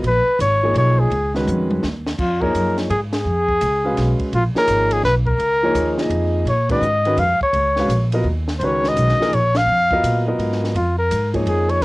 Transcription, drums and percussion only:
0.04 ride medium
0.40 hi-hat pedal medium
0.40 ride medium
0.75 ride medium
1.12 ride soft
1.35 snare soft
1.47 hi-hat pedal medium
1.47 high tom soft
1.71 high tom medium
1.83 snare medium
2.06 snare medium
2.19 kick medium
2.19 crash medium
2.42 kick soft
2.55 hi-hat pedal soft
2.55 ride medium
2.78 snare soft
2.78 ride soft
2.90 ride medium
3.13 snare medium
3.13 ride medium
3.48 kick soft
3.61 hi-hat pedal medium
3.61 ride medium
3.97 snare soft
3.97 ride medium
4.20 kick medium
4.20 ride soft
4.33 ride medium
4.55 snare soft
4.68 hi-hat pedal medium
4.68 ride medium
4.91 ride medium
5.04 snare soft
5.27 kick medium
5.40 ride medium
5.75 hi-hat pedal medium
5.75 ride medium
5.98 snare soft
6.10 ride medium
6.47 ride medium
6.69 kick medium
6.69 ride medium
6.82 hi-hat pedal medium
7.05 ride soft
7.17 ride medium
7.41 kick soft
7.53 ride soft
7.76 snare soft
7.90 hi-hat pedal medium
7.90 ride medium
8.12 ride medium
8.48 snare soft
8.61 ride medium
8.84 snare soft
8.97 hi-hat pedal medium
8.97 ride medium
9.09 snare soft
9.21 snare soft
9.33 ride medium
9.55 snare medium
9.55 ride medium
9.91 kick medium
10.04 hi-hat pedal medium
10.04 ride medium
10.39 ride medium
10.52 snare soft
10.64 snare soft
10.76 ride medium
11.11 hi-hat pedal medium
11.11 ride medium
11.34 kick soft
11.34 ride soft
11.47 ride medium
11.69 ride soft

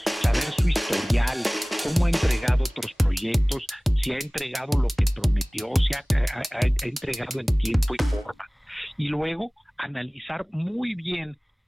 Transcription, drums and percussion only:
0.06 snare loud
0.06 closed hi-hat medium
0.16 closed hi-hat soft
0.24 kick medium
0.24 closed hi-hat medium
0.33 snare soft
0.41 closed hi-hat medium
0.58 kick loud
0.58 closed hi-hat medium
0.76 snare loud
0.76 closed hi-hat medium
0.92 snare medium
0.92 closed hi-hat medium
1.10 kick loud
1.10 closed hi-hat medium
1.27 closed hi-hat medium
1.27 open hi-hat medium
1.45 snare loud
1.45 closed hi-hat medium
1.54 snare soft
1.61 closed hi-hat medium
1.71 snare soft
1.79 closed hi-hat medium
1.88 closed hi-hat soft
1.96 kick loud
1.96 closed hi-hat medium
2.13 snare loud
2.13 closed hi-hat medium
2.23 kick medium
2.23 snare soft
2.31 closed hi-hat medium
2.48 kick loud
2.48 closed hi-hat medium
2.65 closed hi-hat medium
2.83 closed hi-hat medium
3.00 kick medium
3.00 closed hi-hat medium
3.17 closed hi-hat medium
3.34 kick loud
3.34 closed hi-hat medium
3.52 closed hi-hat medium
3.69 closed hi-hat medium
3.86 kick loud
3.86 closed hi-hat medium
4.03 closed hi-hat medium
4.21 closed hi-hat medium
4.38 closed hi-hat medium
4.55 closed hi-hat medium
4.72 kick loud
4.72 closed hi-hat medium
4.90 closed hi-hat medium
4.99 kick medium
5.07 closed hi-hat medium
5.24 kick loud
5.24 closed hi-hat medium
5.41 closed hi-hat medium
5.58 closed hi-hat medium
5.76 kick medium
5.76 closed hi-hat medium
5.93 closed hi-hat medium
6.10 kick loud
6.10 closed hi-hat medium
6.27 closed hi-hat medium
6.45 closed hi-hat medium
6.62 kick loud
6.62 closed hi-hat medium
6.79 closed hi-hat medium
6.96 closed hi-hat medium
7.14 closed hi-hat medium
7.31 closed hi-hat medium
7.48 kick loud
7.48 closed hi-hat medium
7.65 closed hi-hat medium
7.74 kick medium
7.83 closed hi-hat medium
8.00 kick loud
8.00 snare loud

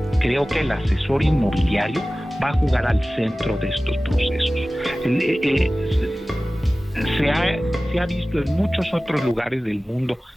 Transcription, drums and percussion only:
0.13 kick medium
0.13 closed hi-hat medium
0.38 cross-stick soft
0.49 cross-stick loud
0.49 closed hi-hat medium
0.85 kick medium
0.85 closed hi-hat medium
1.22 kick loud
1.22 closed hi-hat medium
1.57 kick medium
1.57 closed hi-hat medium
1.80 closed hi-hat soft
1.95 cross-stick loud
1.95 closed hi-hat medium
2.31 closed hi-hat medium
2.54 kick loud
2.67 kick medium
2.67 closed hi-hat medium
2.90 kick loud
3.03 closed hi-hat medium
3.28 cross-stick soft
3.39 cross-stick loud
3.39 closed hi-hat medium
3.77 closed hi-hat medium
4.11 kick loud
4.11 closed hi-hat medium
4.46 closed hi-hat medium
4.70 closed hi-hat soft
4.84 cross-stick loud
4.84 closed hi-hat medium
5.20 closed hi-hat medium
5.43 closed hi-hat soft
5.56 kick medium
5.56 closed hi-hat medium
5.91 kick medium
5.91 closed hi-hat medium
6.17 closed hi-hat soft
6.27 cross-stick loud
6.27 closed hi-hat medium
6.63 kick medium
6.63 closed hi-hat medium
7.01 closed hi-hat medium
7.35 closed hi-hat medium
7.73 cross-stick loud
7.73 closed hi-hat medium
8.09 closed hi-hat medium
8.46 closed hi-hat medium
8.81 closed hi-hat medium
9.06 cross-stick soft
9.17 cross-stick loud
9.17 closed hi-hat medium

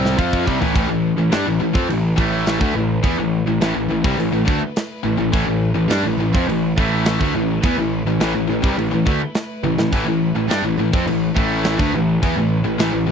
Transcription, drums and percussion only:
0.05 snare medium
0.19 kick medium
0.33 kick medium
0.47 kick medium
0.62 floor tom loud
0.76 kick loud
0.76 crash medium
1.32 snare loud
1.32 crash medium
1.75 kick loud
1.90 crash medium
2.18 kick loud
2.46 snare loud
2.46 crash medium
2.61 kick medium
3.04 kick loud
3.04 crash medium
3.61 snare loud
3.61 crash medium
4.04 kick loud
4.20 crash medium
4.48 kick loud
4.76 snare loud
4.76 crash medium
5.33 kick loud
5.33 crash medium
5.90 snare loud
5.90 crash medium
6.35 kick loud
6.49 crash medium
6.78 kick medium
7.05 snare loud
7.05 crash medium
7.21 kick loud
7.63 kick loud
7.63 crash medium
8.20 snare loud
8.20 crash medium
8.64 kick loud
8.79 crash medium
9.07 kick loud
9.35 snare loud
9.35 crash medium
9.63 high tom medium
9.79 snare loud
9.93 kick medium
9.93 crash medium
10.50 snare loud
10.50 crash medium
10.94 kick loud
11.07 crash medium
11.37 kick loud
11.64 snare loud
11.64 crash medium
11.79 kick loud
12.23 kick medium
12.23 crash medium
12.79 snare loud
12.79 crash medium

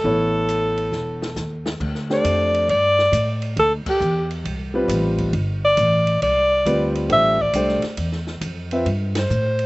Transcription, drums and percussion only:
0.49 hi-hat pedal medium
0.49 ride medium
0.78 ride soft
0.92 snare soft
1.22 snare medium
1.36 snare medium
1.36 hi-hat pedal medium
1.66 snare medium
1.80 kick medium
1.80 crash medium
1.95 snare soft
2.10 snare soft
2.25 hi-hat pedal medium
2.25 ride medium
2.54 ride soft
2.69 ride medium
2.99 snare soft
3.13 hi-hat pedal medium
3.13 ride medium
3.42 ride soft
3.57 ride medium
3.86 kick medium
3.86 crash medium
4.01 hi-hat pedal medium
4.31 ride soft
4.45 ride medium
4.89 hi-hat pedal medium
4.89 ride medium
5.18 kick medium
5.18 ride soft
5.33 ride medium
5.77 hi-hat pedal soft
5.77 ride medium
6.07 ride soft
6.22 ride medium
6.66 hi-hat pedal medium
6.66 ride medium
6.95 ride soft
7.10 ride medium
7.39 kick soft
7.53 hi-hat pedal medium
7.53 ride medium
7.68 snare soft
7.82 snare soft
7.82 ride soft
7.97 ride medium
8.12 snare soft
8.27 snare soft
8.41 hi-hat pedal medium
8.41 ride medium
8.71 ride soft
8.86 ride medium
9.15 snare medium
9.15 ride medium
9.30 hi-hat pedal soft
9.59 ride soft

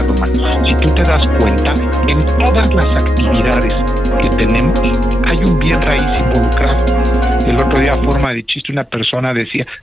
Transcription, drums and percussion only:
0.08 closed hi-hat soft
0.08 tambourine soft
0.08 high conga medium
0.17 closed hi-hat medium
0.17 tambourine soft
0.26 closed hi-hat soft
0.34 closed hi-hat medium
0.34 tambourine soft
0.34 high conga medium
0.52 closed hi-hat medium
0.61 high conga medium
0.70 closed hi-hat medium
0.70 tambourine medium
0.79 closed hi-hat soft
0.88 closed hi-hat medium
0.97 high conga medium
1.05 closed hi-hat medium
1.05 tambourine medium
1.14 closed hi-hat soft
1.23 closed hi-hat medium
1.23 high conga medium
1.40 closed hi-hat medium
1.40 tambourine medium
1.49 closed hi-hat soft
1.49 tambourine soft
1.49 high conga medium
1.58 closed hi-hat medium
1.67 closed hi-hat soft
1.76 closed hi-hat medium
1.76 tambourine soft
1.76 high conga medium
1.93 closed hi-hat medium
2.03 high conga medium
2.11 closed hi-hat medium
2.11 tambourine medium
2.20 closed hi-hat soft
2.29 closed hi-hat medium
2.38 high conga medium
2.46 closed hi-hat medium
2.46 tambourine medium
2.55 closed hi-hat soft
2.64 closed hi-hat medium
2.64 high conga medium
2.82 closed hi-hat medium
2.82 tambourine medium
2.91 closed hi-hat soft
2.91 tambourine soft
2.91 high conga medium
2.99 closed hi-hat medium
2.99 tambourine soft
3.08 closed hi-hat soft
3.17 closed hi-hat medium
3.17 tambourine medium
3.17 high conga medium
3.34 closed hi-hat medium
3.43 high conga medium
3.52 closed hi-hat medium
3.52 tambourine medium
3.61 closed hi-hat soft
3.70 closed hi-hat medium
3.79 high conga medium
3.88 closed hi-hat medium
3.88 tambourine medium
3.97 closed hi-hat soft
4.05 closed hi-hat medium
4.05 high conga medium
4.23 closed hi-hat medium
4.23 tambourine medium
4.32 closed hi-hat soft
4.32 tambourine soft
4.32 high conga medium
4.41 closed hi-hat medium
4.49 closed hi-hat soft
4.58 closed hi-hat medium
4.58 tambourine medium
4.58 high conga medium
4.76 closed hi-hat medium
4.85 high conga medium
4.94 closed hi-hat medium
4.94 tambourine medium
5.03 closed hi-hat soft
5.11 closed hi-hat medium
5.20 high conga medium
5.29 closed hi-hat medium
5.29 tambourine medium
5.38 closed hi-hat soft
5.46 closed hi-hat medium
5.46 high conga medium
5.64 closed hi-hat medium
5.64 tambourine soft
5.73 closed hi-hat soft
5.73 tambourine soft
5.73 high conga medium
5.82 closed hi-hat medium
5.82 tambourine soft
5.91 closed hi-hat soft
5.91 tambourine soft
5.99 closed hi-hat medium
5.99 tambourine medium
5.99 high conga medium
6.17 closed hi-hat medium
6.26 high conga medium
6.35 closed hi-hat medium
6.35 tambourine medium
6.44 closed hi-hat soft
6.52 closed hi-hat medium
6.61 high conga medium
6.70 closed hi-hat medium
6.70 tambourine medium
6.79 closed hi-hat soft
6.87 closed hi-hat medium
6.87 high conga medium
7.05 closed hi-hat medium
7.05 tambourine soft
7.14 closed hi-hat soft
7.14 tambourine soft
7.14 high conga medium
7.23 closed hi-hat medium
7.32 closed hi-hat soft
7.40 closed hi-hat medium
7.40 tambourine soft
7.40 high conga medium
7.58 closed hi-hat medium
7.67 high conga medium
7.76 closed hi-hat medium
7.76 tambourine medium
7.85 closed hi-hat soft
7.93 closed hi-hat medium
8.03 high conga medium
8.11 closed hi-hat medium
8.11 tambourine medium
8.20 closed hi-hat soft

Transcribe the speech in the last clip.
Román. Si tú te das cuenta, en todas las actividades que tenemos hay un bien raíz involucrado. El otro día, a forma de chiste, una persona decía,